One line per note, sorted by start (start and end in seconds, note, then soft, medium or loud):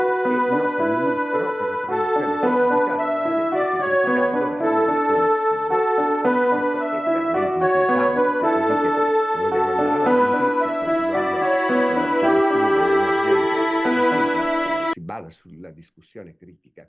0.00 0.19 F#4 medium
0.00 1.84 B4 medium
0.25 0.47 B3 medium
0.52 0.74 D4 medium
0.80 1.01 E4 medium
1.06 1.28 D4 medium
1.33 1.77 A4 medium
1.88 2.10 F#4 medium
1.88 2.46 A4 medium
2.16 2.37 D4 medium
2.43 2.65 B3 medium
2.43 2.94 B4 medium
2.70 3.14 D4 medium
2.70 3.24 A5 soft
2.98 3.54 E5 medium
3.25 3.47 E4 medium
3.52 3.74 F#4 medium
3.52 3.82 D5 medium
3.79 4.01 F#4 medium
3.79 4.31 C#5 medium
4.07 4.28 B3 medium
4.33 4.55 D4 medium
4.33 4.47 B4 medium
4.60 4.82 E4 medium
4.60 5.67 A4 medium
4.88 5.10 D4 medium
5.15 5.59 A4 medium
5.70 5.92 F#4 medium
5.70 6.21 A4 medium
5.98 6.19 D4 medium
6.25 6.46 B3 medium
6.25 6.81 B4 medium
6.52 6.95 D4 medium
6.80 7.36 E5 medium
7.07 7.28 E4 medium
7.34 7.56 F#4 medium
7.34 7.47 D5 medium
7.61 7.83 F#4 medium
7.61 8.17 C#5 medium
7.89 8.10 B3 medium
8.15 8.37 D4 medium
8.15 8.41 B4 medium
8.43 8.64 E4 medium
8.43 9.50 A4 medium
8.70 8.91 D4 medium
8.97 9.40 A4 medium
9.52 9.73 F#4 medium
9.52 10.08 A4 medium
9.79 10.00 D4 medium
10.06 10.28 B3 medium
10.06 14.93 E4 medium
10.06 10.62 B4 medium
10.33 10.76 D4 medium
10.61 11.11 E5 medium
10.87 11.09 E4 medium
11.13 11.36 F#4 medium
11.13 11.42 D5 medium
11.41 11.63 F#4 medium
11.41 11.92 C#5 medium
11.69 11.90 B3 medium
11.95 12.17 D4 medium
11.95 12.21 B4 medium
12.22 12.45 E4 medium
12.22 13.34 G4 medium
12.50 12.72 D4 medium
12.77 13.20 A4 medium
13.31 13.53 G4 medium
13.31 13.87 A4 medium
13.58 13.80 E4 medium
13.83 14.07 B3 medium
13.83 14.40 B4 medium
14.12 14.55 D4 medium
14.38 14.89 E5 medium
14.66 14.88 E4 medium